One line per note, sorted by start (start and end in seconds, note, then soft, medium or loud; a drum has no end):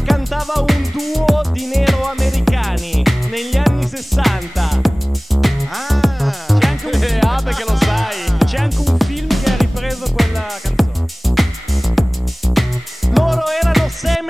0.10 0.40 E1 loud
0.10 kick loud
0.10 shaker medium
0.26 closed hi-hat medium
0.26 shaker medium
0.40 open hi-hat medium
0.40 shaker soft
0.56 0.65 E1 medium
0.56 closed hi-hat medium
0.56 shaker medium
0.69 0.89 E2 loud
0.69 kick loud
0.69 clap loud
0.69 shaker medium
0.85 closed hi-hat medium
0.85 shaker medium
0.99 open hi-hat medium
0.99 shaker medium
1.15 1.24 E1 medium
1.15 closed hi-hat medium
1.15 shaker medium
1.29 1.35 E2 medium
1.29 kick loud
1.29 shaker medium
1.45 1.54 E2 loud
1.45 closed hi-hat medium
1.45 shaker soft
1.58 open hi-hat medium
1.58 shaker soft
1.74 1.84 B1 medium
1.74 closed hi-hat medium
1.74 shaker medium
1.88 1.99 E2 loud
1.88 kick loud
1.88 clap loud
1.88 shaker medium
2.04 closed hi-hat medium
2.04 shaker medium
2.18 2.28 C#2 medium
2.18 open hi-hat medium
2.18 shaker medium
2.34 2.43 A#1 medium
2.34 closed hi-hat medium
2.34 shaker medium
2.47 2.78 B1 loud
2.47 kick loud
2.47 shaker medium
2.64 closed hi-hat medium
2.64 shaker medium
2.77 open hi-hat medium
2.77 shaker soft
2.93 3.02 B1 loud
2.93 closed hi-hat medium
2.93 shaker medium
3.07 3.26 B2 loud
3.07 kick loud
3.07 clap loud
3.07 shaker medium
3.22 closed hi-hat medium
3.22 shaker medium
3.37 open hi-hat medium
3.37 shaker medium
3.53 3.62 B1 medium
3.53 closed hi-hat medium
3.53 shaker medium
3.66 3.86 B2 loud
3.66 kick loud
3.66 shaker medium
3.82 closed hi-hat soft
3.82 shaker medium
3.96 open hi-hat medium
3.96 shaker medium
4.12 4.21 B1 loud
4.12 closed hi-hat medium
4.12 shaker medium
4.26 4.36 B2 loud
4.26 kick loud
4.26 clap loud
4.26 shaker medium
4.42 closed hi-hat medium
4.42 shaker medium
4.55 4.66 B1 loud
4.55 open hi-hat medium
4.55 shaker medium
4.71 4.80 C2 medium
4.71 closed hi-hat medium
4.71 shaker medium
4.85 5.15 C#2 loud
4.85 kick loud
4.85 shaker medium
5.01 closed hi-hat medium
5.01 shaker medium
5.15 open hi-hat medium
5.15 shaker soft
5.30 5.46 C#2 loud
5.30 closed hi-hat medium
5.30 shaker medium
5.44 5.64 C#3 loud
5.44 kick loud
5.44 clap loud
5.44 shaker medium
5.60 closed hi-hat medium
5.60 shaker medium
5.74 open hi-hat medium
5.74 shaker medium
5.90 5.99 C#2 medium
5.90 closed hi-hat medium
5.90 shaker medium
6.04 6.10 C#3 medium
6.04 kick loud
6.04 shaker medium
6.20 6.29 C#3 loud
6.20 closed hi-hat medium
6.20 shaker medium
6.33 open hi-hat medium
6.33 shaker soft
6.49 6.58 G#2 medium
6.49 closed hi-hat medium
6.49 shaker medium
6.63 6.74 C#3 loud
6.63 kick loud
6.63 clap loud
6.63 shaker medium
6.79 closed hi-hat medium
6.79 shaker medium
6.93 7.03 C#2 loud
6.93 open hi-hat medium
6.93 shaker medium
7.09 7.18 G#1 medium
7.09 closed hi-hat medium
7.09 shaker medium
7.23 7.53 A1 loud
7.23 kick loud
7.23 shaker medium
7.39 closed hi-hat medium
7.39 shaker medium
7.52 open hi-hat medium
7.52 shaker soft
7.68 7.77 A1 loud
7.68 closed hi-hat medium
7.68 shaker medium
7.82 8.02 A2 loud
7.82 kick loud
7.82 clap loud
7.82 shaker medium
7.97 closed hi-hat medium
7.97 shaker medium
8.12 open hi-hat medium
8.12 shaker medium
8.27 8.37 A1 medium
8.27 closed hi-hat medium
8.27 shaker medium
8.41 kick loud
8.41 shaker medium
8.57 8.67 A2 loud
8.57 closed hi-hat medium
8.57 shaker soft
8.71 8.81 A1 medium
8.71 open hi-hat medium
8.71 shaker soft
8.87 8.96 E2 medium
8.87 closed hi-hat medium
8.87 shaker medium
9.01 kick loud
9.01 snare medium
9.01 shaker medium
9.17 9.26 F#1 medium
9.17 closed hi-hat medium
9.17 shaker medium
9.30 9.41 E1 loud
9.30 snare medium
9.30 open hi-hat medium
9.30 shaker medium
9.46 9.55 D#1 medium
9.46 snare loud
9.46 closed hi-hat medium
9.46 shaker medium
9.60 9.90 E1 loud
9.60 kick loud
9.60 shaker medium
9.77 closed hi-hat medium
9.77 shaker medium
9.90 open hi-hat medium
9.90 shaker soft
10.06 10.15 E1 medium
10.06 closed hi-hat medium
10.06 shaker medium
10.20 10.39 E2 loud
10.20 kick loud
10.20 clap loud
10.20 shaker medium
10.35 closed hi-hat medium
10.35 shaker medium
10.50 open hi-hat medium
10.50 shaker medium
10.65 10.74 E1 medium
10.65 closed hi-hat medium
10.65 shaker medium
10.79 10.85 E2 soft
10.79 kick loud
10.79 shaker medium
10.95 11.04 E2 loud
10.95 closed hi-hat soft
10.95 shaker soft
11.09 open hi-hat medium
11.09 shaker soft
11.24 11.34 B1 medium
11.24 closed hi-hat medium
11.24 shaker medium
11.38 11.49 E2 loud
11.38 kick loud
11.38 clap loud
11.38 shaker medium
11.54 closed hi-hat medium
11.54 shaker medium
11.68 11.79 C#2 medium
11.68 open hi-hat medium
11.68 shaker medium
11.84 11.93 A#1 medium
11.84 closed hi-hat medium
11.84 shaker medium
11.98 12.28 B1 loud
11.98 kick loud
11.98 shaker medium
12.14 closed hi-hat medium
12.14 shaker medium
12.27 open hi-hat medium
12.27 shaker soft
12.43 12.53 B1 loud
12.43 closed hi-hat medium
12.43 shaker medium
12.57 12.77 B2 loud
12.57 kick loud
12.57 clap loud
12.57 shaker medium
12.73 closed hi-hat medium
12.73 shaker medium
12.87 open hi-hat medium
12.87 shaker medium
13.03 13.12 B1 medium
13.03 closed hi-hat medium
13.03 shaker medium
13.16 13.36 B2 loud
13.16 kick loud
13.16 shaker medium
13.32 closed hi-hat medium
13.32 shaker soft
13.46 open hi-hat medium
13.46 shaker soft
13.62 13.72 B1 loud
13.62 closed hi-hat medium
13.62 shaker medium
13.76 13.87 B2 loud
13.76 kick loud
13.76 clap loud
13.76 shaker medium
13.92 closed hi-hat medium
13.92 shaker medium
14.06 14.15 B1 loud
14.06 open hi-hat medium
14.06 shaker medium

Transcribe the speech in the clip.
cantava un duo di nero-americani negli anni 60. Ah. C'è anche un Eh, film. ah, perché lo sai. C'è anche un film che ha ripreso quella canzone. Loro erano Sam